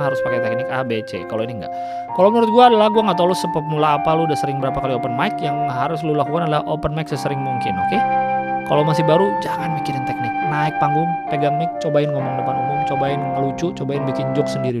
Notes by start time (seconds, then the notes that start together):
Already playing: A2 C4 F4 A4 C5
0.27 C4 F4 C5
1.14 C4 F4 C5
1.61 F5
2.08 A#2 A#5
2.93 D4 G4 F5 A5
3.76 D4 G4 F5 G5
4.60 D2 F5
5.42 D4 A#4 F5
6.25 D4 A#4 F5
7.10 C2 G5
7.92 E4 G4 C5
8.75 E4 G4 C5 A5
9.58 D2 G5
10.42 D4 F4 A4
11.27 D4 F4 A4 F5
11.74 D5
12.19 A#1 D4 F4 A#4 G5
13.07 C2 C4 F4 A4 F5
13.94 C2 C4 G4 A#4 E5